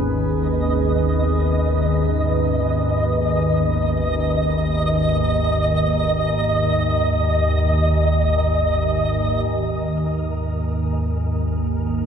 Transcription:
0.00 9.46 G#1 medium
0.00 9.45 D#2 medium
0.00 9.45 C#4 medium
0.00 9.47 G#4 medium
0.00 9.46 B4 medium
0.14 9.52 D#5 medium
9.46 12.06 G#1 medium
9.46 12.06 D#2 medium
9.46 12.06 A#4 medium
9.46 taiko medium

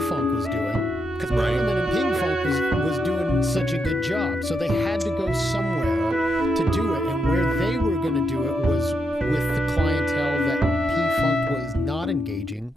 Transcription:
0.00 0.61 E2 medium
0.00 0.76 D4 medium
0.00 0.12 E4 medium
0.00 0.47 G#4 medium
0.18 0.40 C#4 medium
0.18 frame drum soft
0.46 0.69 D4 medium
0.46 1.04 E5 medium
0.46 frame drum soft
0.74 1.22 E2 medium
0.74 1.19 E4 medium
0.74 4.41 F#4 loud
0.74 frame drum medium
1.30 1.78 B1 medium
1.30 1.76 F#4 medium
1.30 1.57 D5 medium
1.59 1.85 D5 medium
1.59 frame drum soft
1.87 2.58 E2 medium
1.87 2.33 E4 medium
1.87 2.19 D5 medium
1.87 frame drum soft
2.16 2.47 C#5 medium
2.16 frame drum soft
2.43 2.66 C#4 medium
2.43 2.75 B4 medium
2.43 frame drum soft
2.72 3.19 E2 medium
2.72 2.94 D4 medium
2.72 3.60 D5 medium
2.72 frame drum medium
2.99 3.22 E4 medium
3.28 3.76 B1 medium
3.28 3.50 C#4 medium
3.55 3.78 D4 medium
3.55 3.87 C#5 medium
3.55 frame drum medium
3.84 4.56 E2 medium
3.84 4.07 E4 medium
3.84 4.42 B4 medium
4.13 4.36 C#4 medium
4.41 4.64 D4 medium
4.41 5.29 D5 loud
4.69 5.17 E2 medium
4.69 5.14 E4 medium
4.69 8.66 E4 loud
4.69 frame drum medium
5.25 5.74 B1 medium
5.25 5.71 F#4 medium
5.25 5.85 E5 medium
5.82 6.54 E2 medium
5.82 6.28 E4 medium
5.82 6.11 C#5 medium
5.82 frame drum soft
6.11 6.42 B4 medium
6.11 frame drum soft
6.39 6.61 C#4 medium
6.39 6.68 A4 medium
6.39 frame drum soft
6.67 7.14 E2 medium
6.67 6.89 D4 medium
6.67 6.94 G#4 medium
6.67 frame drum medium
6.95 7.18 E4 medium
6.95 7.10 A4 medium
7.23 7.71 B1 medium
7.23 7.46 C#4 medium
7.23 7.84 B4 medium
7.51 7.74 D4 medium
7.51 frame drum soft
7.79 8.51 E2 medium
7.79 8.02 E4 medium
7.79 frame drum soft
8.07 8.30 C#4 medium
8.07 frame drum soft
8.36 8.58 D4 medium
8.36 9.23 D5 medium
8.36 frame drum soft
8.64 9.12 E2 medium
8.64 12.30 D4 loud
8.64 9.09 E4 medium
8.64 frame drum medium
9.21 9.68 B1 medium
9.21 9.66 F#4 medium
9.21 9.77 B4 medium
9.49 frame drum soft
9.77 10.48 E2 medium
9.77 10.22 E4 medium
9.77 10.64 B4 medium
9.77 frame drum soft
10.34 10.56 C#4 medium
10.34 frame drum soft
10.62 11.09 E2 medium
10.62 10.84 D4 medium
10.62 12.03 E5 loud
10.62 frame drum medium
10.90 11.13 E4 medium
10.90 frame drum soft
11.18 11.65 B1 medium
11.18 11.40 C#4 medium
11.18 frame drum soft
11.46 11.69 D4 medium
11.46 frame drum medium
11.75 12.46 E2 medium
11.75 11.97 E4 medium
11.75 frame drum soft
12.03 12.25 C#4 medium
12.03 frame drum soft
12.31 12.53 D4 medium

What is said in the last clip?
Funk was doing because Right. Parliament and Pink Funk was was doing such a good job, so they had to go somewhere to do it, and where they were going to do it was with the clientele that P Funk was not engaging,